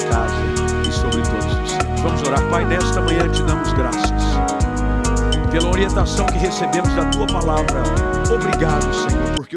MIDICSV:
0, 0, Header, 1, 7, 480
1, 0, Start_track
1, 0, Key_signature, 5, "minor"
1, 0, Tempo, 560748
1, 101, Time_signature, 4, 2, 24, 8
1, 8025, End_track
2, 0, Start_track
2, 0, Title_t, "Singing bowl"
2, 0, Program_c, 0, 14
2, 0, Note_on_c, 0, 82, 66
2, 5857, Note_on_c, 0, 73, 72
2, 5870, Note_off_c, 0, 82, 0
2, 8025, Note_off_c, 0, 73, 0
2, 8025, End_track
3, 0, Start_track
3, 0, Title_t, "Duduk"
3, 0, Program_c, 1, 69
3, 0, Note_on_c, 1, 68, 120
3, 99, Note_off_c, 1, 68, 0
3, 104, Note_on_c, 1, 66, 104
3, 326, Note_off_c, 1, 66, 0
3, 344, Note_on_c, 1, 66, 103
3, 1748, Note_off_c, 1, 66, 0
3, 2020, Note_on_c, 1, 70, 108
3, 2263, Note_on_c, 1, 66, 111
3, 2276, Note_off_c, 1, 70, 0
3, 2982, Note_on_c, 1, 64, 104
3, 2995, Note_off_c, 1, 66, 0
3, 3358, Note_on_c, 1, 63, 101
3, 3371, Note_off_c, 1, 64, 0
3, 3707, Note_on_c, 1, 61, 87
3, 3720, Note_off_c, 1, 63, 0
3, 3944, Note_off_c, 1, 61, 0
3, 3949, Note_on_c, 1, 59, 92
3, 5591, Note_off_c, 1, 59, 0
3, 5861, Note_on_c, 1, 61, 124
3, 6307, Note_off_c, 1, 61, 0
3, 6586, Note_on_c, 1, 64, 101
3, 6827, Note_on_c, 1, 66, 114
3, 6840, Note_off_c, 1, 64, 0
3, 7304, Note_off_c, 1, 66, 0
3, 7309, Note_on_c, 1, 66, 107
3, 7752, Note_off_c, 1, 66, 0
3, 7792, Note_on_c, 1, 63, 100
3, 8025, Note_off_c, 1, 63, 0
3, 8025, End_track
4, 0, Start_track
4, 0, Title_t, "Synth drone"
4, 0, Program_c, 2, 95
4, 0, Note_on_c, 2, 51, 84
4, 0, Note_on_c, 2, 58, 75
4, 0, Note_on_c, 2, 66, 85
4, 0, Note_on_c, 2, 75, 73
4, 1986, Note_off_c, 2, 58, 0
4, 1987, Note_off_c, 2, 51, 0
4, 1988, Note_off_c, 2, 66, 0
4, 2018, Note_on_c, 2, 70, 80
4, 2020, Note_on_c, 2, 56, 81
4, 5824, Note_off_c, 2, 75, 0
4, 5825, Note_off_c, 2, 70, 0
4, 5826, Note_off_c, 2, 56, 0
4, 5854, Note_on_c, 2, 66, 90
4, 5855, Note_on_c, 2, 75, 73
4, 5857, Note_on_c, 2, 58, 76
4, 5858, Note_on_c, 2, 51, 87
4, 8025, Note_off_c, 2, 51, 0
4, 8025, Note_off_c, 2, 58, 0
4, 8025, Note_off_c, 2, 66, 0
4, 8025, Note_off_c, 2, 75, 0
4, 8025, End_track
5, 0, Start_track
5, 0, Title_t, "Guzheng"
5, 0, Program_c, 3, 107
5, 0, Note_on_c, 3, 51, 74
5, 0, Note_on_c, 3, 54, 75
5, 0, Note_on_c, 3, 56, 73
5, 0, Note_on_c, 3, 58, 75
5, 5, Note_on_c, 3, 63, 68
5, 95, Note_off_c, 3, 56, 0
5, 105, Note_on_c, 3, 56, 74
5, 480, Note_off_c, 3, 58, 0
5, 483, Note_on_c, 3, 58, 94
5, 712, Note_off_c, 3, 51, 0
5, 722, Note_on_c, 3, 51, 69
5, 744, Note_off_c, 3, 54, 0
5, 744, Note_off_c, 3, 56, 0
5, 960, Note_off_c, 3, 63, 0
5, 964, Note_on_c, 3, 63, 67
5, 1066, Note_on_c, 3, 56, 78
5, 1444, Note_on_c, 3, 54, 78
5, 1673, Note_off_c, 3, 56, 0
5, 1683, Note_on_c, 3, 56, 74
5, 1780, Note_off_c, 3, 58, 0
5, 1784, Note_on_c, 3, 58, 71
5, 1918, Note_off_c, 3, 63, 0
5, 1921, Note_on_c, 3, 63, 73
5, 2011, Note_off_c, 3, 56, 0
5, 2022, Note_on_c, 3, 56, 67
5, 2064, Note_off_c, 3, 51, 0
5, 2064, Note_off_c, 3, 54, 0
5, 2397, Note_off_c, 3, 58, 0
5, 2401, Note_on_c, 3, 58, 102
5, 2641, Note_on_c, 3, 51, 73
5, 2664, Note_off_c, 3, 56, 0
5, 2877, Note_off_c, 3, 63, 0
5, 2880, Note_on_c, 3, 63, 68
5, 2980, Note_on_c, 3, 56, 77
5, 3358, Note_on_c, 3, 54, 76
5, 3588, Note_off_c, 3, 56, 0
5, 3598, Note_on_c, 3, 56, 71
5, 3701, Note_on_c, 3, 59, 79
5, 3752, Note_off_c, 3, 58, 0
5, 3837, Note_off_c, 3, 63, 0
5, 3840, Note_on_c, 3, 63, 72
5, 3930, Note_off_c, 3, 56, 0
5, 3941, Note_on_c, 3, 56, 75
5, 4320, Note_on_c, 3, 58, 100
5, 4371, Note_off_c, 3, 59, 0
5, 4550, Note_off_c, 3, 51, 0
5, 4560, Note_on_c, 3, 51, 77
5, 4584, Note_off_c, 3, 54, 0
5, 4584, Note_off_c, 3, 56, 0
5, 4798, Note_off_c, 3, 63, 0
5, 4802, Note_on_c, 3, 63, 71
5, 4903, Note_on_c, 3, 56, 79
5, 5279, Note_on_c, 3, 54, 73
5, 5508, Note_off_c, 3, 56, 0
5, 5519, Note_on_c, 3, 56, 79
5, 5618, Note_on_c, 3, 59, 78
5, 5669, Note_off_c, 3, 58, 0
5, 5754, Note_off_c, 3, 63, 0
5, 5757, Note_on_c, 3, 63, 73
5, 5849, Note_off_c, 3, 56, 0
5, 5904, Note_off_c, 3, 51, 0
5, 5904, Note_off_c, 3, 54, 0
5, 6239, Note_on_c, 3, 58, 104
5, 6290, Note_off_c, 3, 59, 0
5, 6477, Note_on_c, 3, 51, 79
5, 6712, Note_off_c, 3, 63, 0
5, 6716, Note_on_c, 3, 63, 70
5, 6817, Note_on_c, 3, 56, 78
5, 7196, Note_on_c, 3, 54, 78
5, 7427, Note_off_c, 3, 56, 0
5, 7437, Note_on_c, 3, 56, 83
5, 7535, Note_off_c, 3, 58, 0
5, 7538, Note_on_c, 3, 58, 78
5, 7677, Note_off_c, 3, 63, 0
5, 7680, Note_on_c, 3, 63, 73
5, 7771, Note_off_c, 3, 56, 0
5, 7781, Note_on_c, 3, 56, 72
5, 8025, Note_off_c, 3, 51, 0
5, 8025, Note_off_c, 3, 54, 0
5, 8025, Note_off_c, 3, 56, 0
5, 8025, Note_off_c, 3, 58, 0
5, 8025, Note_off_c, 3, 63, 0
5, 8025, End_track
6, 0, Start_track
6, 0, Title_t, "Analog synth bass"
6, 0, Program_c, 4, 38
6, 100, Note_on_c, 4, 27, 92
6, 421, Note_off_c, 4, 27, 0
6, 480, Note_on_c, 4, 27, 82
6, 778, Note_off_c, 4, 27, 0
6, 819, Note_on_c, 4, 27, 85
6, 1140, Note_off_c, 4, 27, 0
6, 1200, Note_on_c, 4, 27, 92
6, 1274, Note_off_c, 4, 27, 0
6, 1537, Note_on_c, 4, 27, 82
6, 1859, Note_off_c, 4, 27, 0
6, 2021, Note_on_c, 4, 32, 91
6, 2341, Note_off_c, 4, 32, 0
6, 2395, Note_on_c, 4, 32, 77
6, 2696, Note_off_c, 4, 32, 0
6, 2740, Note_on_c, 4, 32, 97
6, 3060, Note_off_c, 4, 32, 0
6, 3121, Note_on_c, 4, 32, 93
6, 3195, Note_off_c, 4, 32, 0
6, 3458, Note_on_c, 4, 32, 88
6, 3779, Note_off_c, 4, 32, 0
6, 3939, Note_on_c, 4, 32, 87
6, 4260, Note_off_c, 4, 32, 0
6, 4317, Note_on_c, 4, 32, 77
6, 4617, Note_off_c, 4, 32, 0
6, 4658, Note_on_c, 4, 32, 91
6, 4980, Note_off_c, 4, 32, 0
6, 5033, Note_on_c, 4, 32, 96
6, 5335, Note_off_c, 4, 32, 0
6, 5379, Note_on_c, 4, 32, 99
6, 5482, Note_off_c, 4, 32, 0
6, 5858, Note_on_c, 4, 27, 88
6, 6179, Note_off_c, 4, 27, 0
6, 6239, Note_on_c, 4, 27, 78
6, 6537, Note_off_c, 4, 27, 0
6, 6579, Note_on_c, 4, 27, 94
6, 6900, Note_off_c, 4, 27, 0
6, 6957, Note_on_c, 4, 27, 106
6, 7033, Note_off_c, 4, 27, 0
6, 7297, Note_on_c, 4, 27, 80
6, 7619, Note_off_c, 4, 27, 0
6, 7778, Note_on_c, 4, 27, 101
6, 8025, Note_off_c, 4, 27, 0
6, 8025, End_track
7, 0, Start_track
7, 0, Title_t, "Drums"
7, 99, Note_on_c, 9, 36, 105
7, 100, Note_on_c, 9, 82, 52
7, 185, Note_off_c, 9, 36, 0
7, 186, Note_off_c, 9, 82, 0
7, 240, Note_on_c, 9, 82, 28
7, 326, Note_off_c, 9, 82, 0
7, 483, Note_on_c, 9, 82, 63
7, 569, Note_off_c, 9, 82, 0
7, 582, Note_on_c, 9, 82, 46
7, 668, Note_off_c, 9, 82, 0
7, 722, Note_on_c, 9, 75, 75
7, 725, Note_on_c, 9, 82, 29
7, 807, Note_off_c, 9, 75, 0
7, 811, Note_off_c, 9, 82, 0
7, 821, Note_on_c, 9, 36, 91
7, 906, Note_off_c, 9, 36, 0
7, 959, Note_on_c, 9, 75, 68
7, 963, Note_on_c, 9, 82, 60
7, 1045, Note_off_c, 9, 75, 0
7, 1049, Note_off_c, 9, 82, 0
7, 1061, Note_on_c, 9, 36, 55
7, 1065, Note_on_c, 9, 82, 51
7, 1147, Note_off_c, 9, 36, 0
7, 1151, Note_off_c, 9, 82, 0
7, 1205, Note_on_c, 9, 82, 31
7, 1291, Note_off_c, 9, 82, 0
7, 1301, Note_on_c, 9, 36, 97
7, 1387, Note_off_c, 9, 36, 0
7, 1444, Note_on_c, 9, 82, 59
7, 1530, Note_off_c, 9, 82, 0
7, 1542, Note_on_c, 9, 38, 72
7, 1546, Note_on_c, 9, 82, 53
7, 1627, Note_off_c, 9, 38, 0
7, 1631, Note_off_c, 9, 82, 0
7, 1686, Note_on_c, 9, 82, 30
7, 1771, Note_off_c, 9, 82, 0
7, 1924, Note_on_c, 9, 82, 59
7, 2010, Note_off_c, 9, 82, 0
7, 2021, Note_on_c, 9, 36, 106
7, 2026, Note_on_c, 9, 82, 52
7, 2106, Note_off_c, 9, 36, 0
7, 2112, Note_off_c, 9, 82, 0
7, 2163, Note_on_c, 9, 82, 27
7, 2249, Note_off_c, 9, 82, 0
7, 2401, Note_on_c, 9, 82, 59
7, 2487, Note_off_c, 9, 82, 0
7, 2502, Note_on_c, 9, 82, 52
7, 2588, Note_off_c, 9, 82, 0
7, 2638, Note_on_c, 9, 75, 71
7, 2641, Note_on_c, 9, 82, 29
7, 2723, Note_off_c, 9, 75, 0
7, 2727, Note_off_c, 9, 82, 0
7, 2740, Note_on_c, 9, 38, 67
7, 2826, Note_off_c, 9, 38, 0
7, 2878, Note_on_c, 9, 75, 73
7, 2881, Note_on_c, 9, 82, 54
7, 2963, Note_off_c, 9, 75, 0
7, 2967, Note_off_c, 9, 82, 0
7, 2979, Note_on_c, 9, 36, 95
7, 2982, Note_on_c, 9, 82, 52
7, 3065, Note_off_c, 9, 36, 0
7, 3068, Note_off_c, 9, 82, 0
7, 3120, Note_on_c, 9, 82, 32
7, 3205, Note_off_c, 9, 82, 0
7, 3219, Note_on_c, 9, 36, 89
7, 3304, Note_off_c, 9, 36, 0
7, 3360, Note_on_c, 9, 82, 55
7, 3445, Note_off_c, 9, 82, 0
7, 3458, Note_on_c, 9, 38, 75
7, 3462, Note_on_c, 9, 82, 50
7, 3544, Note_off_c, 9, 38, 0
7, 3547, Note_off_c, 9, 82, 0
7, 3601, Note_on_c, 9, 82, 30
7, 3687, Note_off_c, 9, 82, 0
7, 3838, Note_on_c, 9, 82, 60
7, 3923, Note_off_c, 9, 82, 0
7, 3938, Note_on_c, 9, 36, 113
7, 3942, Note_on_c, 9, 82, 53
7, 4023, Note_off_c, 9, 36, 0
7, 4027, Note_off_c, 9, 82, 0
7, 4081, Note_on_c, 9, 82, 28
7, 4167, Note_off_c, 9, 82, 0
7, 4319, Note_on_c, 9, 82, 66
7, 4405, Note_off_c, 9, 82, 0
7, 4422, Note_on_c, 9, 82, 52
7, 4507, Note_off_c, 9, 82, 0
7, 4557, Note_on_c, 9, 75, 74
7, 4561, Note_on_c, 9, 82, 30
7, 4643, Note_off_c, 9, 75, 0
7, 4646, Note_off_c, 9, 82, 0
7, 4658, Note_on_c, 9, 36, 86
7, 4743, Note_off_c, 9, 36, 0
7, 4797, Note_on_c, 9, 75, 72
7, 4800, Note_on_c, 9, 82, 62
7, 4882, Note_off_c, 9, 75, 0
7, 4886, Note_off_c, 9, 82, 0
7, 4898, Note_on_c, 9, 36, 55
7, 4903, Note_on_c, 9, 82, 52
7, 4983, Note_off_c, 9, 36, 0
7, 4989, Note_off_c, 9, 82, 0
7, 5041, Note_on_c, 9, 82, 31
7, 5126, Note_off_c, 9, 82, 0
7, 5138, Note_on_c, 9, 36, 100
7, 5224, Note_off_c, 9, 36, 0
7, 5280, Note_on_c, 9, 82, 61
7, 5366, Note_off_c, 9, 82, 0
7, 5376, Note_on_c, 9, 38, 76
7, 5380, Note_on_c, 9, 82, 51
7, 5462, Note_off_c, 9, 38, 0
7, 5466, Note_off_c, 9, 82, 0
7, 5521, Note_on_c, 9, 82, 28
7, 5606, Note_off_c, 9, 82, 0
7, 5761, Note_on_c, 9, 82, 57
7, 5847, Note_off_c, 9, 82, 0
7, 5859, Note_on_c, 9, 36, 119
7, 5862, Note_on_c, 9, 82, 47
7, 5944, Note_off_c, 9, 36, 0
7, 5948, Note_off_c, 9, 82, 0
7, 6000, Note_on_c, 9, 82, 21
7, 6085, Note_off_c, 9, 82, 0
7, 6098, Note_on_c, 9, 75, 72
7, 6102, Note_on_c, 9, 82, 73
7, 6184, Note_off_c, 9, 75, 0
7, 6188, Note_off_c, 9, 82, 0
7, 6236, Note_on_c, 9, 75, 81
7, 6240, Note_on_c, 9, 82, 33
7, 6322, Note_off_c, 9, 75, 0
7, 6326, Note_off_c, 9, 82, 0
7, 6343, Note_on_c, 9, 82, 43
7, 6429, Note_off_c, 9, 82, 0
7, 6481, Note_on_c, 9, 82, 21
7, 6567, Note_off_c, 9, 82, 0
7, 6578, Note_on_c, 9, 38, 80
7, 6581, Note_on_c, 9, 82, 76
7, 6663, Note_off_c, 9, 38, 0
7, 6667, Note_off_c, 9, 82, 0
7, 6722, Note_on_c, 9, 82, 31
7, 6808, Note_off_c, 9, 82, 0
7, 6819, Note_on_c, 9, 36, 107
7, 6822, Note_on_c, 9, 82, 46
7, 6905, Note_off_c, 9, 36, 0
7, 6907, Note_off_c, 9, 82, 0
7, 6961, Note_on_c, 9, 82, 22
7, 7047, Note_off_c, 9, 82, 0
7, 7059, Note_on_c, 9, 36, 101
7, 7063, Note_on_c, 9, 82, 71
7, 7145, Note_off_c, 9, 36, 0
7, 7148, Note_off_c, 9, 82, 0
7, 7204, Note_on_c, 9, 82, 31
7, 7289, Note_off_c, 9, 82, 0
7, 7300, Note_on_c, 9, 38, 80
7, 7304, Note_on_c, 9, 82, 44
7, 7386, Note_off_c, 9, 38, 0
7, 7390, Note_off_c, 9, 82, 0
7, 7445, Note_on_c, 9, 82, 21
7, 7530, Note_off_c, 9, 82, 0
7, 7544, Note_on_c, 9, 82, 73
7, 7630, Note_off_c, 9, 82, 0
7, 7682, Note_on_c, 9, 82, 32
7, 7768, Note_off_c, 9, 82, 0
7, 7779, Note_on_c, 9, 36, 127
7, 7784, Note_on_c, 9, 82, 45
7, 7864, Note_off_c, 9, 36, 0
7, 7869, Note_off_c, 9, 82, 0
7, 7924, Note_on_c, 9, 82, 21
7, 8009, Note_off_c, 9, 82, 0
7, 8025, End_track
0, 0, End_of_file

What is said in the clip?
casa e sobre todos os seus. Vamos orar, Pai, nesta manhã te damos graças pela orientação que recebemos da tua palavra Obrigado, Senhor, porque